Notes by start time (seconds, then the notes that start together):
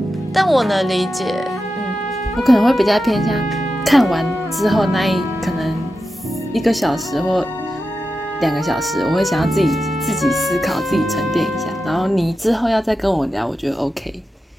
Already playing: G#2 D#3 F#3 B3 G#4 E5
0.00 B3 G#4
0.57 D#4
0.79 F#4
1.58 G#4
2.34 B4
2.90 A#4
3.12 C#2 C#3 E3 B3 C#4 G#4 B4 D#5
3.92 F#4
4.47 E4
4.67 F#2 C#3 E3 G#3 A#3 F#4
4.71 G#3 A#3 D#5
6.24 A#2 B2 D#3 F#3 C#4 D#4 A#5
6.81 D#4
7.01 E4 F#4
7.59 D#4
7.78 G4 G#4
8.61 A#4
9.15 B4
9.38 D#2 D#3 A3 C#4 F#4 A4
9.42 C#4 F#4
10.21 C#5
10.74 C5
10.91 G#2 G#3
10.96 E3 G#3 C4
11.00 E4 F#4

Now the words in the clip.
但我能理解，嗯，我可能会比较偏向看完之后那一可能一个小时或两个小时，我会想要自己自己思考、自己沉淀一下。然后你之后要再跟我聊，我觉得 OK。